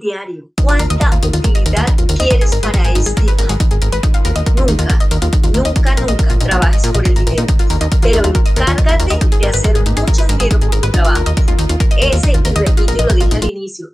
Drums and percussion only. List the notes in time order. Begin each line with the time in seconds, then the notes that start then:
0.58 kick, closed hi-hat
0.69 closed hi-hat
0.79 closed hi-hat
0.90 closed hi-hat
1.01 kick, closed hi-hat
1.12 closed hi-hat
1.23 closed hi-hat
1.33 closed hi-hat
1.44 kick, closed hi-hat
1.55 closed hi-hat
1.66 closed hi-hat
1.77 closed hi-hat
1.87 kick, closed hi-hat
1.98 closed hi-hat
2.09 closed hi-hat
2.20 closed hi-hat
2.31 kick, closed hi-hat
2.41 closed hi-hat
2.52 closed hi-hat
2.63 closed hi-hat
2.74 kick, closed hi-hat
2.85 closed hi-hat
2.95 closed hi-hat
3.06 closed hi-hat
3.17 kick, closed hi-hat
3.28 closed hi-hat
3.39 closed hi-hat
3.49 closed hi-hat
3.60 kick, closed hi-hat
3.71 closed hi-hat
3.82 closed hi-hat
3.92 closed hi-hat
4.03 kick, closed hi-hat
4.14 closed hi-hat
4.25 closed hi-hat
4.36 closed hi-hat
4.46 kick, closed hi-hat
4.57 closed hi-hat
4.68 closed hi-hat
4.79 closed hi-hat
4.90 kick, closed hi-hat
5.00 closed hi-hat
5.11 closed hi-hat
5.22 closed hi-hat
5.33 kick, closed hi-hat
5.43 closed hi-hat
5.54 closed hi-hat
5.65 closed hi-hat
5.76 kick, closed hi-hat
5.87 closed hi-hat
5.97 closed hi-hat
6.08 closed hi-hat
6.19 kick, closed hi-hat
6.30 closed hi-hat
6.41 closed hi-hat
6.51 closed hi-hat
6.62 kick, closed hi-hat
6.73 closed hi-hat
6.84 closed hi-hat
6.95 closed hi-hat
7.05 kick, closed hi-hat
7.16 closed hi-hat
7.27 closed hi-hat
7.38 closed hi-hat
7.48 kick, closed hi-hat
7.59 closed hi-hat
7.70 closed hi-hat
7.81 closed hi-hat
7.92 kick, closed hi-hat
8.02 closed hi-hat
8.13 closed hi-hat
8.24 closed hi-hat
8.35 kick, closed hi-hat
8.46 closed hi-hat
8.56 closed hi-hat
8.67 closed hi-hat
8.78 kick, closed hi-hat
8.89 closed hi-hat
9.00 closed hi-hat
9.10 closed hi-hat
9.21 kick, closed hi-hat
9.32 closed hi-hat
9.43 closed hi-hat
9.54 closed hi-hat
9.64 kick, closed hi-hat
9.75 closed hi-hat
9.86 closed hi-hat
9.97 closed hi-hat
10.08 kick, closed hi-hat
10.18 closed hi-hat
10.29 closed hi-hat
10.40 closed hi-hat
10.51 kick, closed hi-hat
10.61 closed hi-hat
10.72 closed hi-hat
10.83 closed hi-hat
10.94 kick, closed hi-hat
11.05 closed hi-hat
11.15 closed hi-hat
11.26 closed hi-hat
11.37 kick, closed hi-hat
11.48 closed hi-hat
11.59 closed hi-hat
11.69 closed hi-hat
11.80 kick, closed hi-hat
11.91 closed hi-hat
12.02 closed hi-hat
12.13 closed hi-hat
12.23 kick, closed hi-hat
12.34 closed hi-hat
12.45 closed hi-hat
12.56 closed hi-hat
12.66 kick, closed hi-hat
12.77 closed hi-hat
12.88 closed hi-hat
12.99 closed hi-hat
13.10 kick, closed hi-hat
13.20 closed hi-hat
13.31 closed hi-hat
13.42 closed hi-hat